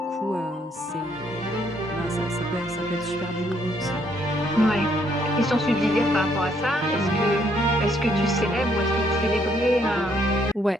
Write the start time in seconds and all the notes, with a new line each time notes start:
Already playing: F3 C4 A5
0.23 A#5
0.50 C6
0.74 D3 D4 A5
0.89 D#3 D#4
1.01 A#1 F3 F4 A#4 D5 F5
1.39 G3 G4
1.52 A3 A4
1.78 G3 G4
2.03 F3 F4 A#4 D5 F5
2.42 D#3 D#4
2.53 A1 F3 F4 C5 F5
3.55 A#1 A#4 D5 F5
3.81 C3 C4
3.93 D3 D4
4.04 G1 D3 D4 A#4 D5 G5
4.43 D#3 D#4
4.54 F3 F4
4.80 D#3 D#4
5.04 D3 D4 A#4 D5 G5
5.43 C3 C4
5.55 F#1 D3 D4 A4 D5 A5
6.55 G1 A#4 D5 G5
6.80 D#3 D#4 D#5
6.93 F3 F4
7.05 D2 G3 G4 A#4 F5 G#5
7.43 G#3 G#4
7.55 A#3 A#4 F5 G#5
7.80 G#3 G#4
8.06 G3 G4
8.43 F3 F4
8.55 D#2 G3 G4 A#4 D#5 G5
9.82 D#3 D#4
9.95 F3 F4
10.07 C2 G3 G4 C5 D#5 G5
10.46 G#3 G#4